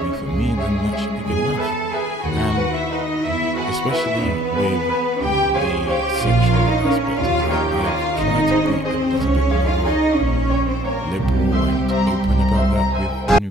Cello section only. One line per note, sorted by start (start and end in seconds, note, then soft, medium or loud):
0.00 0.25 C#4 medium
0.25 1.23 G#3 medium
1.25 1.58 G#4 medium
1.59 1.93 A4 medium
1.93 2.25 G#4 medium
2.25 2.74 F#4 medium
2.75 2.92 E4 medium
2.91 3.24 D#4 medium
3.23 3.55 E4 medium
3.56 3.90 F#4 medium
3.90 4.23 E4 loud
4.23 5.22 B3 loud
5.21 5.54 G4 loud
5.54 5.88 G#4 medium
5.87 6.19 G4 loud
6.20 6.70 F4 loud
6.70 6.86 D#4 loud
6.86 7.18 C#4 loud
7.18 7.44 F4 loud
7.44 7.51 G#4 medium
7.50 7.85 G4 medium
7.85 8.18 F4 loud
8.17 8.66 D#4 loud
8.67 8.85 C#4 medium
8.84 9.16 C4 loud
9.16 9.67 C#4 loud
9.67 9.84 F4 medium
9.84 10.16 D#4 medium
10.16 10.67 C#4 medium
10.67 10.85 C4 medium
10.85 11.19 A#3 medium
11.19 12.91 G3 medium
13.28 13.38 F2 medium